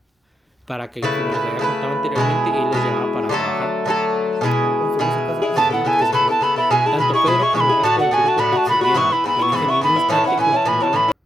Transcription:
1.03 C#3 A3 E4 B4
1.32 C#3 A3 E4 B4
1.59 C#3 A3 E4
1.64 B4
2.16 B2 G#3 E4
2.21 G#4
2.72 B2 G#3 E4
2.77 G#4
3.29 D3 F#3 A3
3.34 A4
3.86 D3 F#3 A3
3.90 A4
4.41 B2 G#3 E4
4.46 G#4
4.99 B2 G#3 E4 G#4
5.42 G#3 E4 G#4
5.56 C#3 B3 E4 A4 A5
5.70 B3 E4 A4 F#5
5.85 C#3 B3 E4 A4 G#5
6.00 B3 E4 A4 A5
6.12 C#3 B3 E4 A4 B5
6.28 B3 E4 A4 A5
6.41 C#3 B3 E4 A4 B5
6.56 B3 E4 A4 B5
6.70 B2 G#3 E4 G#4 G#5
6.86 G#3 E4 G#4 A5
6.98 B2 G#3 E4 G#4 B5
7.14 G#3 E4 G#4 C#6
7.26 B2 G#3 E4 G#4 B5
7.41 G#3 E4 G#4 C#6
7.53 B2 G#3 E4 G#4 C#6
7.60 B5
7.69 G#3 E4 G#4
7.83 A2 D3 A3 F#4 A5
7.97 D3 A3 F#4 F#5
8.11 A2 D3 A3 F#4 G#5
8.25 D3 A3 F#4 A5
8.38 A2 D3 A3 F#4 B5
8.52 D3 A3 F#4
8.57 A5
8.66 A2 D3 A3 F#4 B5
8.81 D3 A3 F#4 B5
8.94 G#2 E3 B3 E4 C#6
9.10 E3 B3 E4 B5
9.24 G#2 E3 B3 E4 B5
9.39 E3 B3 E4 C#6
9.52 G#2 E3 B3 E4 B5
9.68 E3 B3 E4 C#6
9.81 G#2 E3 B3 E4 B5
9.96 E3 B3 E4
10.09 A2 E3 C#4 E4 A5
10.24 E3 C#4 E4 F#5
10.38 A2 E3 C#4 E4 G#5
10.52 E3 C#4 E4 A5
10.65 A2 E3 C#4 E4 B5
10.80 E3 C#4 E4 A5
10.93 A2 E3 C#4 E4 B5
11.08 E4

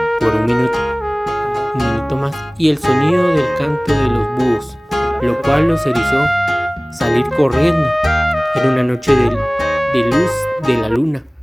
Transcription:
Already playing: A#4
0.21 C2 D#4 A#4 D#5 F#5
0.48 D#4 A#4 D#5 F#5
0.73 C#2 F4 G#4 C#5 F5
1.01 G#4
1.26 G#1 F4 G#4 C#5 F5
1.54 F4 G#4 C#5 F5
1.78 C#2 C#4 F4 G#4 C#5 F5
2.32 G#1 F4 G#4 C#5 F5
2.83 G#1 D#4 G#4 C5 D#5
3.10 C#5
3.35 D#2 D#4 G#4 C5 D#5
3.64 A#4
3.87 G#1 D#4 G#4 C5 D#5
4.39 C2 D#4 G#4 C5 D#5
4.91 C#2 F4 G#4 C#5 F5
5.20 C5
5.43 G#1 F4 G#4 C#5 F5
5.69 D#5
5.94 C#2 F4 G#4 C#5 F5
6.24 G2
6.48 F2 F4 G#4 C#5 F5
6.76 D#2
7.00 D#2 D#4 G#4 C5 D#5
7.31 C5
7.51 D#2 D#4 G#4 C5 D#5
8.03 D#2 G4 A#4 D#5 F5 G5
8.34 D#5
8.55 A#1 G4 A#4 D#5 G5
9.07 G#1 D#4 G#4 C5 D#5
9.29 D#5
9.35 C#5
9.59 D#2 D#4 G#4 C5 D#5
10.11 G#1 D#4 G#4 C5 D#5
10.62 C2 D#4 G#4 C5
10.66 D#5
10.89 A#4

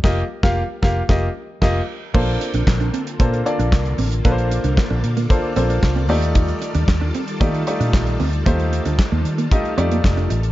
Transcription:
0.04 F1 A#3 F4 G4 D#5, kick, snare, crash
0.43 F1 A#3 F4 G4 F5, kick, snare
0.82 F1 A#3 F4 G4 F5, kick, snare
1.09 F1 A#3 F4 G4 D#5, kick, snare
1.62 F1 A#3 F4 G4 D#5, kick, snare, crash
2.14 A#1 D3 A#3 C4 D4 F4 A4 C5, kick, crash
2.41 muted clean electric guitar stroke, closed hi-hat
2.54 A#1 D4, closed hi-hat
2.67 A#1, muted clean electric guitar stroke, kick, snare, clap
2.80 D4, closed hi-hat
2.93 C4, closed hi-hat
3.07 closed hi-hat
3.19 A#2 A#3 D4 F4 A4 C5, kick, closed hi-hat
3.33 muted clean electric guitar stroke, closed hi-hat
3.46 A#3 D4 F4 A4 D5, closed hi-hat
3.59 A#1 D4, closed hi-hat
3.72 C2, kick, snare, clap
3.85 closed hi-hat
3.98 A1 C4, open hi-hat
4.12 closed hi-hat
4.25 A#1 A#3 D4 F4 A4 B4 D5, kick, closed hi-hat
4.32 C5
4.38 closed hi-hat
4.51 muted clean electric guitar stroke, closed hi-hat
4.64 C2 D4, closed hi-hat
4.77 kick, snare, clap
4.90 A#1 D4
5.04 A#2, muted clean electric guitar stroke, closed hi-hat
5.17 A#3, closed hi-hat
5.30 A#3 D4 F4 A4 C5, muted clean electric guitar stroke, kick, closed hi-hat
5.56 A#1 A#3 C4 D4 F4 A4 C5, closed hi-hat
5.70 D4, closed hi-hat
5.83 C2, kick, snare, clap
5.96 C4, closed hi-hat
6.09 D#2 D#3 G3 A3 A#3 D#4 F4 G4 D5, open hi-hat
6.22 closed hi-hat
6.35 D#4, kick, closed hi-hat
6.48 closed hi-hat
6.62 muted clean electric guitar stroke, closed hi-hat
6.75 D#2 D4, closed hi-hat
6.88 D#2, muted clean electric guitar stroke, kick, snare, clap
7.01 D4
7.14 C4, closed hi-hat
7.28 closed hi-hat
7.40 D#3 A3 A#3 D#4 F4 G4 D5, kick, closed hi-hat
7.54 muted clean electric guitar stroke, closed hi-hat
7.67 A3 D#4 F4 G4 D5, closed hi-hat
7.80 A#2 D4, closed hi-hat
7.93 A#1, kick, snare, clap
8.07 closed hi-hat
8.20 D2 C4, open hi-hat
8.33 closed hi-hat
8.46 D#2 A3 A#3 D#4 F4 G4 C5, kick, closed hi-hat
8.60 closed hi-hat
8.73 muted clean electric guitar stroke, closed hi-hat
8.85 D2 D4, closed hi-hat
8.99 kick, snare, clap
9.12 D#2 A#3
9.25 D#3, muted clean electric guitar stroke, closed hi-hat
9.38 A#3, closed hi-hat
9.51 A3 D#4 F4 G4 D#5, muted clean electric guitar stroke, kick, closed hi-hat
9.65 closed hi-hat
9.77 F2 A3 C4 D#4 F4 G4 D5, closed hi-hat
9.91 A#3, closed hi-hat
10.04 F1, kick, snare, clap
10.17 D4, closed hi-hat
10.30 A1 D#4, closed hi-hat
10.43 closed hi-hat

